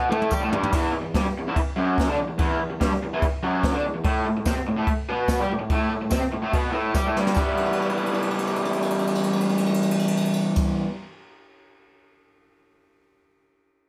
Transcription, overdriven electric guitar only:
Already playing: B3
0.10 A2 A3
0.31 G3 G4
0.40 A2 A3
0.50 G2 G3
0.71 E2 E3
0.93 E2
1.02 E2
1.14 G2 G3
1.27 muted overdriven electric guitar stroke
1.39 E2
1.47 E2 E3
1.58 muted overdriven electric guitar stroke
1.76 F#2 F#3
2.07 D3 D4
2.16 E2
2.29 E2
2.39 E2 E3
2.59 E2
2.71 E2
2.80 G2 G3
2.94 muted overdriven electric guitar stroke
3.04 E2
3.13 E2 E3
3.25 muted overdriven electric guitar stroke
3.43 F#2 F#3
3.72 D3 D4
3.84 E2
3.95 E2
4.05 A2 A3
4.27 A2
4.37 A2
4.46 C3 C4
4.57 muted overdriven electric guitar stroke
4.68 A2
4.77 A2 A3
4.88 muted overdriven electric guitar stroke
5.09 B2 B3
5.40 G3 G4
5.50 A2
5.59 A2
5.71 A2 A3
5.90 A2
6.02 A2
6.11 C3 C4
6.22 muted overdriven electric guitar stroke
6.33 A2
6.43 A2 A3
6.52 B2 B3
6.71 A2 A3
6.94 G3 G4
7.05 A2 A3
7.17 G2 G3
7.35 E3 G3 B3 E4

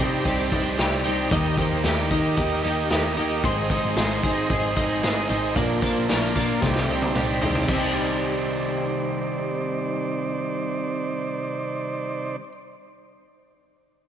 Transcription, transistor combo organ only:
0.00 D#4 G4 C5 D5
0.25 D#4 G4 C5 D5
0.52 D#4 G4 C5 D5
0.78 D#4 G4 C5 D5
1.05 D#4 G4 C5 D5
1.31 D#4 G4 A#4 D#5
1.58 D#4 G4 A#4 C5
1.84 D#4 G4 A#4 D5
2.11 D#4 G4 A#4 D#5
2.37 D#4 G4 A#4 D#5
2.63 D#4 G4 A#4 D#5
2.90 D#4 G4 A#4 D#5
3.17 D#4 G4 A#4 D#5
3.43 D#4 G#4 C5 D#5
3.70 D#4 G#4 C5 D#5
3.96 D#4 G#4 C5 D#5
4.22 D#4 G#4 C5 D#5
4.49 D#4 G#4 C5 D#5
4.76 D#4 G#4 C5 D#5
5.02 D#4 G#4 C5 D#5
5.29 D#4 G#4 C5 D#5
5.55 D4 F4 A#4 D5
5.81 D4 F4 A#4 C5
6.08 D4 F4 A#4 D5
6.35 D4 F4 A#4 D5
6.61 D#4 G4 C5 D5
6.87 D#4 G4 C5 D5
7.14 D#4 G4 C5 D5
7.41 D#4 G4 C5 D5
7.67 D#4 C5 D5

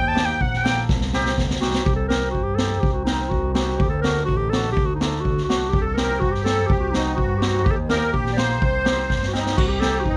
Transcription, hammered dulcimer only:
0.15 A#3 D#4 G4
0.64 A#3 D#4 A4
1.14 C4 D#4 G4
1.61 C4 D#4 G4
2.10 C4 D#4 G4
2.59 C4 D#4 G4
3.06 C4 D#4 A#4
3.55 C4 D#4 G4
4.03 A3 D4 F#4
4.52 A3 D4 F#4
5.01 A3 D4 A4
5.49 A3 D4 F#4
5.98 C4 D#4 G4
6.46 C4 D#4 G4
6.94 C4 D#4 F#4
7.42 C4 D#4 G4
7.90 A#3 D#4 G4
8.36 A#3 D#4 G4
8.85 C4 D#4 G4
9.33 C4 D#4 A#4
9.81 C4 D#4 G4

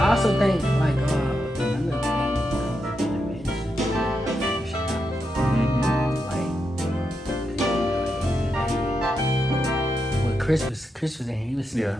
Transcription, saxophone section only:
0.00 C4 G4 A4 D5
0.63 C4 G4 A4 E5
0.97 A3 E4 G4 C5
1.59 A3 D4 F4 B4
1.91 B3 F4 A4 D5
3.47 G3 C4 E4 A#4
3.79 G3 C4 E4 A4
4.26 A3 E4 G4 C5
4.42 A#3 E4 G4 D5
4.73 C4 G4 A4 E5
5.12 C5
5.22 C4 G4 A#4 D#5
6.80 A3 D#4 F4 C5
7.28 A3 D4 F4 C5
7.61 A#3 F4 G4 D5
8.22 C4 F4 A4 E5
8.57 D4 G4 A#4 F5
9.19 E4 A#4 C5 G5
9.52 E4 A#4 C5 G5
10.60 A#3 E4 G4 C5

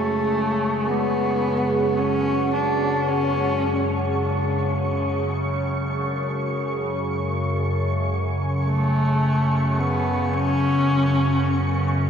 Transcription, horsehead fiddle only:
Already playing: A3
0.88 B3
1.99 C#4
2.54 D4
3.09 C#4
8.66 A3
9.78 B3
10.34 C#4

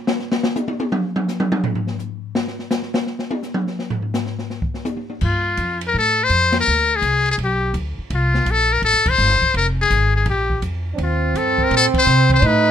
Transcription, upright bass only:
5.22 G2
5.58 F2
5.94 A2
6.29 F2
6.68 D2
7.02 C2
7.38 B1
7.74 D2
7.98 muted upright bass stroke
8.10 C2
8.46 A#1
8.82 A1
8.93 G1
9.06 D#1
9.18 G1
9.42 muted upright bass stroke
9.54 F1
9.90 G#1
10.26 A#1
10.62 F2
10.98 D#2
11.34 G2
11.71 A#2
11.94 muted upright bass stroke
12.06 C3
12.42 A2

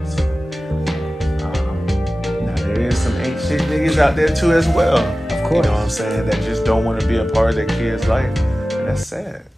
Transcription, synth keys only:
2.90 C4 D#4 G4
2.95 A4
4.95 C4 D#4 G4 A4
5.62 C4 D4 F4
5.67 A5
8.00 D3 A#3 F4
8.05 A4

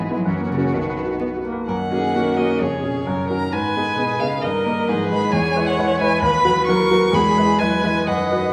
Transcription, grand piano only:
Already playing: G#2 G#3
0.11 B3 E4
0.26 F#2
0.41 A#3
0.57 C#4 F#4
0.74 B1
0.90 B4
1.06 F#4
1.21 B3
1.37 F#4
1.52 B4
1.68 F#2
1.91 A#3 C#4 F#4
2.16 A#3 C#4 F#4
2.38 A#3 C#4 F#4
2.61 F2
2.83 C#4 G#4
3.07 F#2
3.30 C#4 F#4 A#4
3.53 G#2
3.76 B3 D#4 G#4
3.99 B3 D#4 G#4
4.21 B3 D#4 G#4
4.43 G2
4.66 A#3 D#4 A#4
4.89 G#2
5.11 G#3 D#4 B4
5.33 E2
5.56 G#3 E4 B4
5.78 G#3 E4 B4
6.01 G#3 E4 B4
6.22 D#2
6.45 F#3 F#4 B4
6.68 F#3 F#4 B4
6.91 F#3 F#4 B4
7.13 E2
7.37 G#3 E4 B4
7.60 G#3 E4 B4
7.84 G#3 E4 B4
8.07 F#2
8.31 F#3 D#4 B4

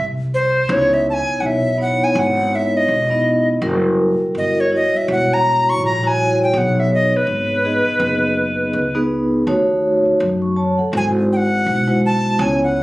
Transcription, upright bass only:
Already playing: C2
0.69 C#2
1.27 muted upright bass stroke
1.42 B1
2.01 muted upright bass stroke
2.15 G#1
2.88 E1
3.62 F#1
4.20 muted upright bass stroke
4.35 G1
4.93 muted upright bass stroke
5.08 E1
5.81 A#1
6.53 B1
7.12 muted upright bass stroke
7.27 G#1
7.85 muted upright bass stroke
8.00 F#1
8.73 C#2
9.47 D#2
10.05 muted upright bass stroke
10.20 F#2
10.79 muted upright bass stroke
10.93 G#1
11.66 B1
12.39 C#2

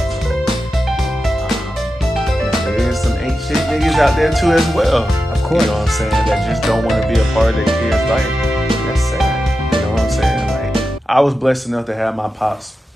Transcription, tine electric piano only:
Already playing: E4 G4 C5
0.98 D#4 G4 C5
1.04 E4
2.01 D4 G4 A4
2.07 E4
2.78 F4 G4 C5
2.85 A4
4.06 F4 G4 D5
4.14 A4
5.08 F4 A4 C5
6.11 F4 A4 A#4
6.19 B4
7.14 C4 E4 G4 C5
7.53 C4 E4 G4 C5
8.43 C4 E4 G4 C5
9.20 C4 E4 G4 B4
9.58 C4 E4 G4 C5
10.47 C4 E4 G4 C5
10.56 D5

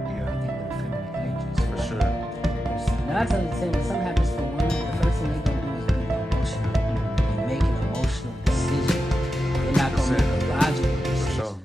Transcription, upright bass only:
Already playing: C2
0.17 C2
0.29 C3
0.71 C2
1.15 C2
1.58 A#1
1.90 A#1
2.01 A#2
2.44 A#1
2.88 A#1
3.31 A#1
3.63 A#1
3.74 A#2
4.17 A#1
4.60 A#1
4.82 A1
5.36 A1
5.47 A2
5.90 A1
6.33 A1
6.75 A1
7.08 A1
7.18 A2
7.61 A1
8.47 F1
8.90 C2
9.33 C2
9.55 F1
9.77 F1
10.19 F1
10.62 C2
11.05 C2
11.26 F1

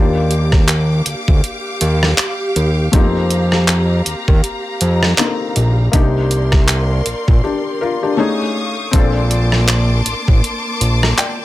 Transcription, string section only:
Already playing: G4 F5 D6
2.93 A#5
5.94 A#4 D5 C6
8.18 A3 F5 C#6 D#6
8.94 A#3 A5 C6 D6

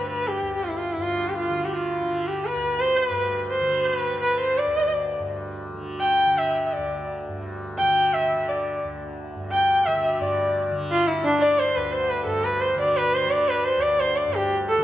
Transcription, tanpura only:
Already playing: D2 G2 D3
0.42 D2
0.97 G2
1.50 D3
2.02 D3
2.56 D2
3.09 G2
3.61 D3
4.14 D3
4.66 D2
5.19 G2
5.73 D3
6.26 D3
6.77 D2
7.28 G2
7.81 D3
8.34 D3
8.84 D2
9.35 G2
9.87 D3
10.20 G2
10.71 D3
11.24 D3
11.76 D2
12.25 G2
12.75 D3
13.26 D3
13.77 D2
14.27 G2
14.78 D3

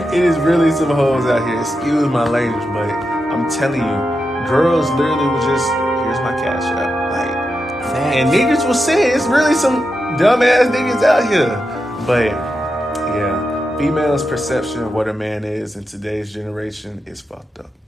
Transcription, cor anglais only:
Already playing: D#5
0.80 D5
1.12 C5
1.46 A#4
1.77 D5
2.11 C5
2.45 A#4
3.61 D5
3.80 F5
4.18 G5
4.35 G#5
4.49 A#4
4.60 C5
4.68 D5
4.77 D#5
4.86 D5
4.99 C5
5.11 A#4
6.11 G#5
7.48 G5
7.81 F5
9.18 A#4
9.92 G5
10.63 F5
11.74 D5
12.12 D#5

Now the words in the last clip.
it is really some hoes out here. Excuse my language, but I'm telling you, girls literally would just here's my cash app. Like Facts. and niggas will say it's really some dumbass niggas out here. But yeah, females' perception of what a man is in today's generation is fucked up.